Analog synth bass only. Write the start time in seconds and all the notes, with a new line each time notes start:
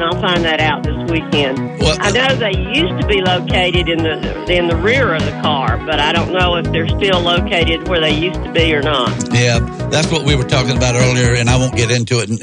0.11 B1
0.36 B1
0.60 B1
0.84 B1
0.96 B2
1.08 B1
1.32 B1
1.57 B2
1.81 B1
2.05 B1
2.29 B1
2.54 B1
2.78 B1
2.90 B2
3.02 B1
3.26 B1
3.50 B2
3.74 G#1
3.99 G#1
4.23 G#1
4.47 G#1
4.71 G#1
4.83 G#2
4.95 G#1
5.20 G#1
5.44 G#2
5.68 G#1
5.92 G#1
6.16 G#1
6.41 G#1
6.65 G#1
6.77 G#2
6.89 G#1
7.13 G#1
7.37 G#2
7.62 B1
7.86 B1
8.10 B1
8.34 B1
8.58 B1
8.70 B2
8.82 B1
9.07 B1
9.31 B2
9.55 B1
9.79 B1
10.03 B1
10.28 B1
10.52 B1
10.64 B2
10.76 B1
11.00 B1
11.24 B2
11.49 F#1
11.73 F#1